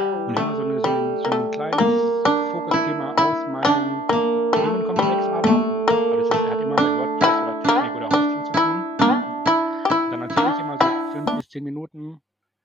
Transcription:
0.00 0.19 G3 medium
0.00 0.44 G3 medium
0.19 0.34 E3 medium
0.37 0.81 A3 medium
0.37 1.86 A3 medium
0.84 1.22 G3 medium
0.84 3.95 G3 medium
1.25 1.31 A#3 medium
1.32 1.70 A3 medium
1.73 1.80 D4 medium
1.78 2.22 A#3 medium
1.78 4.12 A#3 medium
1.78 taiko high medium
2.25 2.68 D4 medium
2.25 3.66 D4 medium
2.71 3.14 E4 medium
2.71 3.18 E4 medium
3.17 3.61 E4 medium
3.17 5.45 E4 medium
3.63 4.07 D4 medium
3.63 6.09 D4 medium
3.63 taiko rim medium
4.09 4.51 A#3 medium
4.09 4.62 A#3 medium
4.09 taiko high soft
4.53 4.95 A3 medium
4.53 4.96 A3 medium
4.96 5.41 G3 medium
4.96 5.46 A3 medium
5.02 5.53 G3 medium
5.44 5.86 A3 medium
5.44 5.96 A3 medium
5.44 taiko high medium
5.88 6.30 A#3 medium
5.88 6.40 A#3 medium
6.31 6.74 A3 medium
6.31 9.22 A3 medium
6.78 7.19 D4 medium
6.78 7.64 D4 medium
7.21 8.54 E4 medium
7.21 7.65 E4 loud
7.21 taiko rim medium
7.64 8.10 D4 medium
7.69 8.10 D4 medium
8.11 8.99 D4 medium
8.11 8.54 D4 medium
8.54 9.45 E4 medium
8.54 8.99 E4 medium
8.99 10.36 D4 medium
8.99 9.44 D4 medium
8.99 taiko high medium
9.46 9.89 E4 medium
9.46 9.83 E4 medium
9.85 9.91 G4 medium
9.90 10.29 E4 medium
9.90 10.33 E4 medium
10.30 10.81 E4 soft
10.36 11.40 D4 medium
10.36 10.79 D4 medium
10.80 11.24 E4 medium
10.80 11.40 E4 medium
10.80 taiko rim medium
11.26 11.40 D4 medium
11.26 taiko high soft

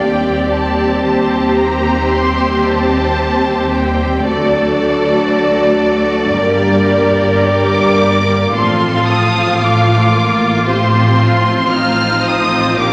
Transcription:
0.00 4.22 D#2 soft
0.00 2.13 G3 soft
0.00 4.26 C4 soft
0.00 2.09 C4 medium
0.00 4.22 G4 soft
0.00 4.27 G4 soft
0.00 1.03 D5 soft
0.00 0.52 G5 medium
0.53 1.57 A5 medium
1.08 4.27 C5 soft
1.59 2.13 A#5 medium
2.12 4.22 G3 soft
2.12 4.22 C4 soft
2.12 2.66 C6 medium
2.66 3.73 A5 medium
3.73 4.26 G5 medium
4.25 6.32 D2 medium
4.25 6.32 D2 soft
4.25 6.32 F#3 medium
4.25 6.32 A3 medium
4.25 6.33 D4 medium
4.25 6.32 F#4 soft
4.25 6.32 A4 medium
4.25 8.51 D5 medium
4.25 7.44 D5 medium
6.35 8.56 G1 medium
6.35 8.55 G2 medium
6.35 8.55 G3 medium
6.35 7.47 A#3 medium
6.35 7.45 D4 medium
6.35 8.55 G4 medium
6.35 8.56 A#4 soft
7.47 8.54 A#3 medium
7.47 8.54 D4 medium
7.47 8.55 D6 medium
8.55 12.74 A1 medium
8.55 12.74 A2 medium
8.55 10.50 F3 medium
8.55 9.57 C4 medium
8.55 10.63 F4 medium
8.55 10.50 F4 medium
8.55 9.58 A4 medium
8.55 10.63 F5 medium
8.55 9.07 C6 medium
9.08 9.61 D#6 medium
9.60 10.14 A3 medium
9.60 11.71 F4 medium
9.60 10.67 D6 medium
10.14 10.67 A#3 medium
10.66 11.70 F3 medium
10.66 11.69 C4 medium
10.66 11.69 F4 medium
10.66 11.19 G4 medium
10.66 11.70 C5 soft
10.66 11.69 C6 medium
11.19 11.71 F4 medium
11.70 12.76 F3 medium
11.70 12.76 C4 medium
11.70 12.76 D#4 medium
11.70 12.76 F4 medium
11.70 12.77 F4 medium
11.70 12.77 C5 medium
11.70 12.25 F6 medium
12.24 12.78 D#6 medium
12.77 12.92 A#1 medium
12.77 12.92 A#2 medium
12.77 12.92 F3 medium
12.77 12.92 A#3 medium
12.77 12.92 D4 medium
12.77 12.92 F4 medium
12.77 12.92 G4 medium
12.77 12.92 F5 medium
12.77 12.92 D6 medium

